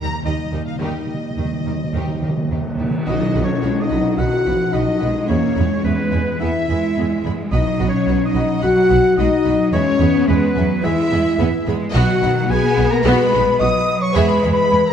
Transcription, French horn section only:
0, 0, Header, 1, 2, 480
1, 0, Start_track
1, 0, Tempo, 560224
1, 691, Time_signature, 4, 2, 24, 8
1, 5974, Tempo, 552486
1, 12885, End_track
2, 0, Start_track
2, 0, Title_t, "French horn section"
2, 0, Program_c, 0, 60
2, 216, Note_on_c, 0, 63, 59
2, 217, Note_on_c, 0, 55, 56
2, 676, Note_off_c, 0, 55, 0
2, 677, Note_off_c, 0, 63, 0
2, 687, Note_on_c, 0, 55, 52
2, 687, Note_on_c, 0, 63, 55
2, 2353, Note_off_c, 0, 55, 0
2, 2353, Note_off_c, 0, 63, 0
2, 2632, Note_on_c, 0, 63, 72
2, 2929, Note_off_c, 0, 63, 0
2, 2947, Note_on_c, 0, 61, 73
2, 3261, Note_on_c, 0, 63, 86
2, 3262, Note_off_c, 0, 61, 0
2, 3573, Note_on_c, 0, 66, 96
2, 3577, Note_off_c, 0, 63, 0
2, 4043, Note_on_c, 0, 63, 87
2, 4046, Note_off_c, 0, 66, 0
2, 4514, Note_on_c, 0, 61, 73
2, 4520, Note_off_c, 0, 63, 0
2, 5001, Note_on_c, 0, 59, 72
2, 5004, Note_off_c, 0, 61, 0
2, 5491, Note_off_c, 0, 59, 0
2, 5491, Note_on_c, 0, 64, 102
2, 6198, Note_off_c, 0, 64, 0
2, 6448, Note_on_c, 0, 63, 82
2, 6749, Note_off_c, 0, 63, 0
2, 6762, Note_on_c, 0, 61, 88
2, 7082, Note_off_c, 0, 61, 0
2, 7093, Note_on_c, 0, 63, 100
2, 7414, Note_off_c, 0, 63, 0
2, 7416, Note_on_c, 0, 66, 121
2, 7885, Note_off_c, 0, 66, 0
2, 7887, Note_on_c, 0, 63, 100
2, 8360, Note_off_c, 0, 63, 0
2, 8367, Note_on_c, 0, 61, 104
2, 8840, Note_off_c, 0, 61, 0
2, 8855, Note_on_c, 0, 59, 102
2, 9328, Note_off_c, 0, 59, 0
2, 9336, Note_on_c, 0, 64, 122
2, 10042, Note_off_c, 0, 64, 0
2, 10296, Note_on_c, 0, 66, 112
2, 10742, Note_off_c, 0, 66, 0
2, 10778, Note_on_c, 0, 68, 101
2, 11129, Note_off_c, 0, 68, 0
2, 11132, Note_on_c, 0, 70, 114
2, 11242, Note_on_c, 0, 71, 125
2, 11254, Note_off_c, 0, 70, 0
2, 11727, Note_on_c, 0, 75, 106
2, 11730, Note_off_c, 0, 71, 0
2, 12084, Note_off_c, 0, 75, 0
2, 12086, Note_on_c, 0, 73, 104
2, 12191, Note_on_c, 0, 71, 113
2, 12209, Note_off_c, 0, 73, 0
2, 12513, Note_off_c, 0, 71, 0
2, 12524, Note_on_c, 0, 71, 114
2, 12844, Note_off_c, 0, 71, 0
2, 12845, Note_on_c, 0, 70, 110
2, 12885, Note_off_c, 0, 70, 0
2, 12885, End_track
0, 0, End_of_file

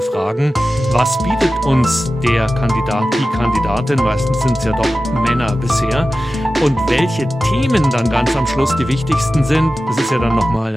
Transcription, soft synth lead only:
0, 0, Header, 1, 2, 480
1, 0, Start_track
1, 0, Key_signature, 0, "minor"
1, 0, Tempo, 428571
1, 619, Time_signature, 4, 2, 24, 8
1, 11835, End_track
2, 0, Start_track
2, 0, Title_t, "Soft synth lead"
2, 0, Program_c, 0, 80
2, 619, Note_on_c, 0, 72, 92
2, 1071, Note_off_c, 0, 72, 0
2, 1101, Note_on_c, 0, 76, 93
2, 1777, Note_off_c, 0, 76, 0
2, 1820, Note_on_c, 0, 74, 76
2, 2048, Note_off_c, 0, 74, 0
2, 2541, Note_on_c, 0, 76, 106
2, 2991, Note_off_c, 0, 76, 0
2, 3019, Note_on_c, 0, 81, 93
2, 3696, Note_off_c, 0, 81, 0
2, 3740, Note_on_c, 0, 77, 85
2, 3968, Note_off_c, 0, 77, 0
2, 4457, Note_on_c, 0, 72, 108
2, 4909, Note_off_c, 0, 72, 0
2, 4937, Note_on_c, 0, 76, 94
2, 5615, Note_off_c, 0, 76, 0
2, 5662, Note_on_c, 0, 74, 79
2, 5889, Note_off_c, 0, 74, 0
2, 6384, Note_on_c, 0, 76, 110
2, 6833, Note_off_c, 0, 76, 0
2, 6862, Note_on_c, 0, 81, 101
2, 7538, Note_off_c, 0, 81, 0
2, 7583, Note_on_c, 0, 76, 83
2, 8258, Note_off_c, 0, 76, 0
2, 8301, Note_on_c, 0, 72, 94
2, 8752, Note_off_c, 0, 72, 0
2, 8780, Note_on_c, 0, 76, 94
2, 9457, Note_off_c, 0, 76, 0
2, 9500, Note_on_c, 0, 74, 80
2, 9728, Note_off_c, 0, 74, 0
2, 10221, Note_on_c, 0, 76, 109
2, 10671, Note_off_c, 0, 76, 0
2, 10701, Note_on_c, 0, 81, 92
2, 11377, Note_off_c, 0, 81, 0
2, 11422, Note_on_c, 0, 77, 86
2, 11649, Note_off_c, 0, 77, 0
2, 11835, End_track
0, 0, End_of_file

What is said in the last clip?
fragen, was bietet uns der Kandidat, die Kandidatin, meistens sind es ja doch Männer bisher, und welche Themen dann ganz am Schluss Schluss die wichtigsten sind, das ist ja dann nochmal